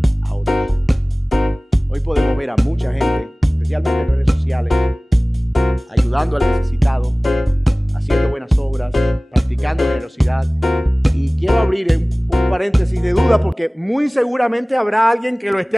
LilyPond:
<<
  \new Staff \with { instrumentName = "Grand piano" } { \time 4/4 \key ees \dorian \tempo 4 = 71 r8 <c' ees' ges' bes'>16 r8. <c' ees' ges' bes'>16 r8. <c' ees' ges' bes'>16 r8 <ges' bes'>16 <c' ees' ges' bes'>16 r16 | r8 <c' f' ges' bes'>16 r8. <c' f' ges' bes'>16 r8. <c' f' ges' bes'>16 r8 <ges' bes'>16 <c' f' ges' bes'>16 r16 | r8 <des' f' aes' c''>16 r8. <des' f' aes' c''>16 r8. <des' f' aes' c''>16 r8 <aes' c''>16 <des' f' aes' c''>16 r16 | r8 <c' f' ges' bes'>16 r8. <c' f' ges' bes'>16 r8. <c' f' ges' bes'>16 r8 <ges' bes'>16 <c' f' ges' bes'>16 r16 | }
  \new Staff \with { instrumentName = "Fingered electric bass" } { \clef bass \time 4/4 \key ees \dorian aes,,8. f,,16 ges,,8 aes,,16 r16 ges,,8 aes,,16 r16 bes,,8. r16 | ees,8. c,16 ees,8 c,16 r16 bes,,8 c,16 r16 bes,,8 f,,8 | bes,,8. ges,,16 aes,,8 bes,,16 r16 aes,,8 bes,,16 r16 c,8. r16 | ees,8. c,16 ees,8 c,16 r16 bes,,8 c,16 r16 bes,,8 ees,8 | }
  \new DrumStaff \with { instrumentName = "Drums" } \drummode { \time 4/4 <hh bd>16 hh16 hh16 hh16 <hh bd ss>16 hh16 hh8 <hh bd>16 hh16 hh8 <hh bd ss>16 hh16 hh8 | <hh bd>16 hh16 hh8 <hh bd ss>16 hh16 hh8 <hh bd>16 hh16 hh16 hh16 <hh bd ss>16 hh16 hh8 | <hh bd>16 hh16 hh16 hh16 <hh bd ss>16 hh16 hh8 <hh bd>16 hh16 hh8 <hh bd ss>16 hh16 hh16 hh16 | <hh bd>16 hh16 hh8 <hh bd ss>16 hh16 hh8 <hh bd>16 hh16 hh8 <hh bd ss>16 hh16 hh8 | }
>>